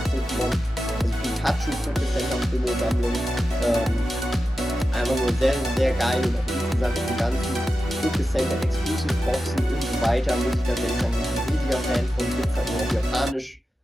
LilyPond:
<<
  \new Staff \with { instrumentName = "Synth pluck" } { \time 4/4 \key b \minor \tempo 4 = 126 e''8. e''16 r8 e''8. fis''8 r16 fis''16 g''16 r8 | fis''8. fis''16 r8 e''8. a''8 a''8 e''16 r16 a''16 | fis''8. fis''16 r8 e''8. a''8 a''8 e''16 r16 a''16 | fis''8. fis''16 r8 e''8. g''8 g''8 e''16 r16 g''16 |
fis''8. fis''16 r8 e''8. g''8 r16 g''16 a''16 r8 | fis''8. fis''16 r8 e''8. a''8 a''8 e''16 r16 a''16 | fis''8. fis''16 r8 e''8. a''8 a''8 e''16 r16 a''16 | }
  \new Staff \with { instrumentName = "Supersaw synth" } { \time 4/4 \key b \minor <e' a' cis'' e''>8. <b e' a' cis'' e''>16 r8 <b e' a' cis'' e''>8. <b e' a' cis'' fis''>8 r16 <b e' a' cis'' fis''>16 <b e' a' cis'' g''>16 r8 | <b d' fis' cis'' fis''>8. <b d' fis' cis'' fis''>16 r8 <b d' fis' cis'' e''>8. <b d' fis' cis'' a''>8 <b d' fis' cis'' a''>8 <b d' fis' cis'' e''>16 r16 <b d' fis' cis'' a''>16 | <b d' fis' cis'' fis''>8. <b d' fis' cis'' fis''>16 r8 <b d' fis' cis'' e''>8. <b d' fis' cis'' a''>8 <b d' fis' cis'' a''>8 <b d' fis' cis'' e''>16 r16 <b d' fis' cis'' a''>16 | <g e' fis' b' fis''>8. <g e' fis' b' fis''>16 r8 <g e' fis' b' e''>8. <g e' fis' b' g''>8 <g e' fis' b' g''>8 <g e' fis' b' e''>16 r16 <g e' fis' b' g''>16 |
<g fis' b' fis''>8. <g e' fis' b' fis''>16 r8 <g e' fis' b' e''>8. <g e' fis' b' g''>8 r16 <g e' fis' b' g''>16 <g e' fis' b' a''>16 r8 | <b d' fis' cis'' fis''>8. <b d' fis' cis'' fis''>16 r8 <b d' fis' cis'' e''>8. <b d' fis' cis'' a''>8 <b d' fis' cis'' a''>8 <b d' fis' cis'' e''>16 r16 <b d' fis' cis'' a''>16 | <b d' fis' cis'' fis''>8. <b d' fis' cis'' fis''>16 r8 <b d' fis' cis'' e''>8. <b d' fis' cis'' a''>8 <b d' fis' cis'' a''>8 <b d' fis' cis'' e''>16 r16 <b d' fis' cis'' a''>16 | }
  \new Staff \with { instrumentName = "Grand piano" } { \time 4/4 \key b \minor r1 | <b d' fis' cis''>8 r16 <b d' fis' cis''>16 r8 <b d' fis' cis''>4 <b d' fis' e''>8 r16 <b d' fis' cis''>8 r16 | <b d' fis' cis''>8 r16 <b d' fis' cis''>16 r8 <b d' fis' cis''>4 <b d' fis' e''>8 r16 <b d' fis' cis''>8 r16 | <g e' fis' b'>8 r16 <g e' fis' b'>16 r8 <g e' fis' b'>4 <g e' fis' d''>8 r16 <g e' fis' b'>8 r16 |
<g e' fis' b'>8 r16 <g e' fis' b'>16 r8 <g e' fis' b'>4 r8 <g e' fis' b'>16 r8 <g e' fis' b'>16 | <b d' fis' cis''>8 r16 <b d' fis' cis''>16 r8 <b d' fis' cis''>4 <b d' fis' e''>8 r16 <b d' fis' cis''>8 r16 | <b d' fis' cis''>8 r16 <b d' fis' cis''>16 r8 <b d' fis' cis''>4 <b d' fis' e''>8 r16 <b d' fis' cis''>8 r16 | }
  \new Staff \with { instrumentName = "Detuned saw bass" } { \clef bass \time 4/4 \key b \minor a,,8. a,,8. a,,8. a,,8. a,,16 a,,8. | b,,8. b,,8. b,,8. b,,8 b,,8 b,,8 b,,16 | b,,8. b,,8. b,,8. b,,8 b,,8 b,,8 b,,16 | e,8. e,8. e,8. e,8 e,8 e,8 e,16 |
e,8. e,8. e,8. e,8. e,16 e,8. | b,,8. b,,8. b,,8. b,,8 b,,8 b,,8 b,,16 | b,,8. b,,8. b,,8. b,,8 b,,8 b,,8 b,,16 | }
  \new DrumStaff \with { instrumentName = "Drums" } \drummode { \time 4/4 <hh bd>16 hh16 hho16 hh16 <hh bd sn>16 hh16 <hho ss>16 hh16 <hh bd>16 <hh sn>16 hho16 hh16 <hh bd sn>16 hh16 <hho ss>16 hh16 | <cymc hh bd>16 hh16 hho16 hh16 <hh bd sn>16 hh16 hho16 hh16 <hh bd>16 hh16 <hho ss>16 hh16 <hh bd sn>16 hh16 hho16 hh16 | <hh bd>16 hh16 hho16 hh16 <hh bd sn>16 hh16 hho16 hh16 <hh bd>16 <hh sn>16 hho16 hh16 <hh bd sn>16 hh16 hho16 hh16 | <hh bd>16 hh16 hho16 hh16 <hh bd sn>16 hh16 hho16 hh16 <hh bd>16 hh16 <hho ss>16 hh16 <hh bd sn>16 hh16 hho16 hh16 |
<hh bd>16 hh16 hho16 hh16 <hh bd sn>16 hh16 hho16 hh16 <hh bd>16 <hh sn>16 hho16 hh16 <hh bd sn>16 hh16 <hho ss>16 hh16 | <hh bd>16 hh16 <hho cymr>16 hh16 <hh bd sn>16 hh16 <hho cymr>16 hh16 <hh bd>16 hh16 <hho cymr ss>16 hh16 <hh bd sn>16 hh16 <hho cymr>16 hh16 | <hh bd>16 hh16 <hho cymr>16 hh16 <hh bd sn>16 hh16 <hho cymr>16 hh16 <hh bd>16 <hh sn>16 <hho cymr>16 hh16 <hh bd sn>16 hh16 <hho cymr>16 hh16 | }
>>